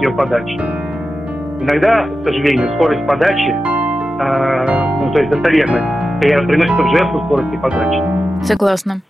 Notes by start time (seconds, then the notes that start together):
Already playing: A#1 A3 A#3 F4 A#4 D5 F5 A#5
0.26 D4 F4
0.58 D#2 A4 A#4 D#5
0.93 A3
1.27 D4
1.59 G4
1.93 D4
2.24 G4
2.56 A#1 C5 D5 F5
2.90 A3
3.27 D4 G5
3.65 F4 F5 A5 C6
4.00 A4
4.34 F4
4.67 G1 F5 G5 A#5
5.00 A3
5.34 D4 F4
5.66 A#1 C#5 F5 G#5
6.00 F3
6.34 C#4 F4
6.67 C#2 E5 G#5 B5
7.03 E3
7.37 C#4 D#4
7.70 E2 D5 E5 G5
8.05 F#3
8.40 B3 D4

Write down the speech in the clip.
ее подачи. Иногда, к сожалению, скорость подачи, э, ну, то есть достоверность, приносит в жертву скорости подачи. Согласна.